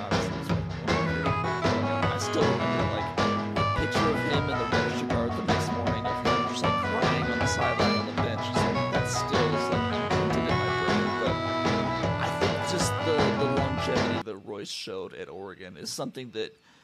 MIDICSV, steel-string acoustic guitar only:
0, 0, Header, 1, 2, 480
1, 0, Start_track
1, 0, Tempo, 384369
1, 1581, Time_signature, 4, 2, 24, 8
1, 17753, End_track
2, 0, Start_track
2, 0, Title_t, "Steel-string acoustic guitar"
2, 0, Program_c, 0, 25
2, 0, Note_on_c, 0, 45, 92
2, 152, Note_on_c, 0, 52, 83
2, 163, Note_on_c, 0, 55, 95
2, 172, Note_on_c, 0, 61, 97
2, 180, Note_on_c, 0, 64, 102
2, 362, Note_off_c, 0, 64, 0
2, 377, Note_on_c, 0, 64, 57
2, 378, Note_off_c, 0, 52, 0
2, 383, Note_off_c, 0, 55, 0
2, 388, Note_off_c, 0, 61, 0
2, 407, Note_on_c, 0, 61, 49
2, 578, Note_off_c, 0, 45, 0
2, 610, Note_off_c, 0, 64, 0
2, 621, Note_on_c, 0, 40, 95
2, 625, Note_off_c, 0, 61, 0
2, 1090, Note_on_c, 0, 52, 92
2, 1096, Note_on_c, 0, 55, 99
2, 1097, Note_on_c, 0, 61, 100
2, 1114, Note_on_c, 0, 64, 107
2, 1317, Note_off_c, 0, 64, 0
2, 1326, Note_off_c, 0, 52, 0
2, 1329, Note_off_c, 0, 55, 0
2, 1330, Note_off_c, 0, 61, 0
2, 1332, Note_on_c, 0, 64, 65
2, 1361, Note_on_c, 0, 61, 53
2, 1532, Note_off_c, 0, 40, 0
2, 1567, Note_off_c, 0, 64, 0
2, 1579, Note_on_c, 0, 40, 90
2, 1581, Note_off_c, 0, 61, 0
2, 2041, Note_on_c, 0, 50, 92
2, 2054, Note_on_c, 0, 56, 91
2, 2065, Note_on_c, 0, 64, 100
2, 2068, Note_on_c, 0, 59, 104
2, 2281, Note_off_c, 0, 50, 0
2, 2286, Note_off_c, 0, 64, 0
2, 2287, Note_off_c, 0, 56, 0
2, 2294, Note_off_c, 0, 59, 0
2, 2301, Note_on_c, 0, 64, 58
2, 2324, Note_on_c, 0, 59, 49
2, 2490, Note_off_c, 0, 40, 0
2, 2531, Note_off_c, 0, 64, 0
2, 2531, Note_on_c, 0, 47, 99
2, 2542, Note_off_c, 0, 59, 0
2, 3010, Note_on_c, 0, 50, 96
2, 3025, Note_on_c, 0, 56, 95
2, 3031, Note_on_c, 0, 59, 94
2, 3040, Note_on_c, 0, 64, 102
2, 3446, Note_off_c, 0, 47, 0
2, 3470, Note_off_c, 0, 50, 0
2, 3477, Note_off_c, 0, 56, 0
2, 3480, Note_off_c, 0, 59, 0
2, 3485, Note_off_c, 0, 64, 0
2, 3492, Note_on_c, 0, 40, 97
2, 3970, Note_on_c, 0, 50, 89
2, 3975, Note_on_c, 0, 56, 90
2, 3978, Note_on_c, 0, 59, 95
2, 3991, Note_on_c, 0, 64, 102
2, 4406, Note_off_c, 0, 40, 0
2, 4429, Note_off_c, 0, 50, 0
2, 4432, Note_off_c, 0, 56, 0
2, 4434, Note_off_c, 0, 59, 0
2, 4440, Note_off_c, 0, 64, 0
2, 4451, Note_on_c, 0, 47, 95
2, 4931, Note_on_c, 0, 50, 89
2, 4937, Note_on_c, 0, 56, 89
2, 4944, Note_on_c, 0, 64, 99
2, 4946, Note_on_c, 0, 59, 90
2, 5135, Note_off_c, 0, 64, 0
2, 5150, Note_on_c, 0, 64, 63
2, 5164, Note_off_c, 0, 59, 0
2, 5165, Note_off_c, 0, 50, 0
2, 5167, Note_off_c, 0, 56, 0
2, 5179, Note_on_c, 0, 59, 48
2, 5366, Note_off_c, 0, 47, 0
2, 5392, Note_on_c, 0, 47, 91
2, 5394, Note_off_c, 0, 64, 0
2, 5408, Note_off_c, 0, 59, 0
2, 5877, Note_on_c, 0, 51, 92
2, 5881, Note_on_c, 0, 57, 90
2, 5895, Note_on_c, 0, 59, 98
2, 5901, Note_on_c, 0, 66, 94
2, 6090, Note_off_c, 0, 66, 0
2, 6105, Note_on_c, 0, 66, 57
2, 6115, Note_off_c, 0, 59, 0
2, 6117, Note_off_c, 0, 51, 0
2, 6119, Note_off_c, 0, 57, 0
2, 6130, Note_on_c, 0, 59, 52
2, 6316, Note_off_c, 0, 47, 0
2, 6351, Note_off_c, 0, 66, 0
2, 6361, Note_on_c, 0, 42, 95
2, 6364, Note_off_c, 0, 59, 0
2, 6834, Note_on_c, 0, 51, 84
2, 6844, Note_on_c, 0, 57, 98
2, 6858, Note_on_c, 0, 59, 99
2, 6868, Note_on_c, 0, 66, 98
2, 7068, Note_off_c, 0, 66, 0
2, 7076, Note_off_c, 0, 51, 0
2, 7081, Note_off_c, 0, 57, 0
2, 7083, Note_on_c, 0, 66, 56
2, 7088, Note_off_c, 0, 59, 0
2, 7115, Note_on_c, 0, 59, 47
2, 7281, Note_off_c, 0, 42, 0
2, 7320, Note_off_c, 0, 66, 0
2, 7336, Note_off_c, 0, 59, 0
2, 7340, Note_on_c, 0, 47, 92
2, 7807, Note_on_c, 0, 51, 90
2, 7809, Note_on_c, 0, 57, 94
2, 7818, Note_on_c, 0, 59, 101
2, 7827, Note_on_c, 0, 66, 97
2, 8043, Note_off_c, 0, 51, 0
2, 8043, Note_off_c, 0, 57, 0
2, 8048, Note_off_c, 0, 59, 0
2, 8052, Note_off_c, 0, 66, 0
2, 8065, Note_on_c, 0, 66, 62
2, 8080, Note_on_c, 0, 59, 52
2, 8251, Note_off_c, 0, 47, 0
2, 8291, Note_off_c, 0, 66, 0
2, 8299, Note_off_c, 0, 59, 0
2, 8304, Note_on_c, 0, 42, 99
2, 8767, Note_on_c, 0, 51, 96
2, 8777, Note_on_c, 0, 57, 92
2, 8780, Note_on_c, 0, 59, 96
2, 8786, Note_on_c, 0, 66, 102
2, 9001, Note_off_c, 0, 66, 0
2, 9002, Note_off_c, 0, 51, 0
2, 9007, Note_off_c, 0, 57, 0
2, 9009, Note_off_c, 0, 59, 0
2, 9016, Note_on_c, 0, 66, 67
2, 9038, Note_on_c, 0, 59, 52
2, 9213, Note_off_c, 0, 42, 0
2, 9247, Note_off_c, 0, 66, 0
2, 9252, Note_on_c, 0, 40, 90
2, 9258, Note_off_c, 0, 59, 0
2, 9719, Note_on_c, 0, 50, 84
2, 9732, Note_on_c, 0, 56, 95
2, 9743, Note_on_c, 0, 59, 98
2, 9743, Note_on_c, 0, 64, 101
2, 9959, Note_off_c, 0, 50, 0
2, 9964, Note_off_c, 0, 64, 0
2, 9965, Note_off_c, 0, 56, 0
2, 9971, Note_off_c, 0, 59, 0
2, 9979, Note_on_c, 0, 64, 70
2, 9997, Note_on_c, 0, 59, 54
2, 10167, Note_off_c, 0, 40, 0
2, 10200, Note_on_c, 0, 47, 98
2, 10209, Note_off_c, 0, 64, 0
2, 10218, Note_off_c, 0, 59, 0
2, 10689, Note_on_c, 0, 50, 86
2, 10694, Note_on_c, 0, 56, 88
2, 10706, Note_on_c, 0, 59, 111
2, 10715, Note_on_c, 0, 64, 102
2, 10923, Note_off_c, 0, 64, 0
2, 10925, Note_off_c, 0, 50, 0
2, 10927, Note_off_c, 0, 56, 0
2, 10933, Note_off_c, 0, 59, 0
2, 10938, Note_on_c, 0, 64, 56
2, 10958, Note_on_c, 0, 59, 53
2, 11122, Note_off_c, 0, 47, 0
2, 11169, Note_off_c, 0, 64, 0
2, 11170, Note_on_c, 0, 47, 93
2, 11179, Note_off_c, 0, 59, 0
2, 11633, Note_on_c, 0, 51, 95
2, 11647, Note_on_c, 0, 57, 93
2, 11656, Note_on_c, 0, 59, 97
2, 11661, Note_on_c, 0, 66, 98
2, 11877, Note_off_c, 0, 51, 0
2, 11877, Note_off_c, 0, 66, 0
2, 11884, Note_off_c, 0, 57, 0
2, 11888, Note_off_c, 0, 59, 0
2, 11892, Note_on_c, 0, 66, 66
2, 11919, Note_on_c, 0, 59, 54
2, 12087, Note_off_c, 0, 47, 0
2, 12127, Note_off_c, 0, 66, 0
2, 12134, Note_on_c, 0, 42, 95
2, 12140, Note_off_c, 0, 59, 0
2, 12605, Note_on_c, 0, 51, 101
2, 12610, Note_on_c, 0, 57, 91
2, 12625, Note_on_c, 0, 66, 107
2, 12628, Note_on_c, 0, 59, 99
2, 12828, Note_off_c, 0, 66, 0
2, 12843, Note_off_c, 0, 51, 0
2, 12843, Note_on_c, 0, 66, 65
2, 12846, Note_off_c, 0, 57, 0
2, 12855, Note_off_c, 0, 59, 0
2, 12869, Note_on_c, 0, 59, 47
2, 13050, Note_off_c, 0, 42, 0
2, 13083, Note_off_c, 0, 66, 0
2, 13096, Note_off_c, 0, 59, 0
2, 13114, Note_on_c, 0, 40, 88
2, 13583, Note_on_c, 0, 50, 92
2, 13591, Note_on_c, 0, 56, 94
2, 13598, Note_on_c, 0, 59, 90
2, 13605, Note_on_c, 0, 64, 100
2, 13798, Note_off_c, 0, 64, 0
2, 13813, Note_on_c, 0, 64, 59
2, 13814, Note_off_c, 0, 50, 0
2, 13818, Note_off_c, 0, 56, 0
2, 13821, Note_off_c, 0, 59, 0
2, 13836, Note_on_c, 0, 59, 48
2, 14022, Note_off_c, 0, 40, 0
2, 14049, Note_off_c, 0, 64, 0
2, 14060, Note_off_c, 0, 59, 0
2, 14068, Note_on_c, 0, 47, 93
2, 14554, Note_on_c, 0, 50, 91
2, 14563, Note_on_c, 0, 56, 92
2, 14570, Note_on_c, 0, 59, 102
2, 14581, Note_on_c, 0, 64, 100
2, 14774, Note_off_c, 0, 64, 0
2, 14780, Note_off_c, 0, 50, 0
2, 14784, Note_off_c, 0, 56, 0
2, 14788, Note_off_c, 0, 59, 0
2, 14789, Note_on_c, 0, 64, 59
2, 14819, Note_on_c, 0, 59, 48
2, 14980, Note_off_c, 0, 47, 0
2, 15018, Note_off_c, 0, 64, 0
2, 15033, Note_off_c, 0, 59, 0
2, 15052, Note_on_c, 0, 40, 92
2, 15519, Note_on_c, 0, 50, 84
2, 15526, Note_on_c, 0, 56, 92
2, 15544, Note_on_c, 0, 59, 99
2, 15545, Note_on_c, 0, 64, 108
2, 15952, Note_off_c, 0, 40, 0
2, 15970, Note_off_c, 0, 50, 0
2, 15973, Note_off_c, 0, 56, 0
2, 15982, Note_off_c, 0, 59, 0
2, 15982, Note_off_c, 0, 64, 0
2, 15993, Note_on_c, 0, 47, 88
2, 16469, Note_on_c, 0, 50, 85
2, 16478, Note_on_c, 0, 56, 86
2, 16490, Note_on_c, 0, 59, 104
2, 16496, Note_on_c, 0, 64, 94
2, 16699, Note_off_c, 0, 50, 0
2, 16704, Note_off_c, 0, 56, 0
2, 16710, Note_off_c, 0, 59, 0
2, 16713, Note_off_c, 0, 64, 0
2, 16731, Note_on_c, 0, 64, 66
2, 16752, Note_on_c, 0, 59, 50
2, 16903, Note_off_c, 0, 47, 0
2, 16950, Note_off_c, 0, 64, 0
2, 16961, Note_off_c, 0, 59, 0
2, 16968, Note_on_c, 0, 40, 91
2, 17424, Note_on_c, 0, 50, 82
2, 17436, Note_on_c, 0, 56, 89
2, 17446, Note_on_c, 0, 59, 98
2, 17451, Note_on_c, 0, 64, 100
2, 17654, Note_off_c, 0, 64, 0
2, 17657, Note_off_c, 0, 50, 0
2, 17663, Note_off_c, 0, 56, 0
2, 17668, Note_off_c, 0, 59, 0
2, 17669, Note_on_c, 0, 64, 57
2, 17691, Note_on_c, 0, 59, 48
2, 17753, Note_off_c, 0, 40, 0
2, 17753, Note_off_c, 0, 59, 0
2, 17753, Note_off_c, 0, 64, 0
2, 17753, End_track
0, 0, End_of_file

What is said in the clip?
Obviously, was my one of my favorite players growing up, and I still remember like the picture of him in the register guard the next morning of him just like crying on the sideline on the bench. Just like that still is like imprinted in my brain, but. I think just the the longevity that Royce showed at Oregon is something that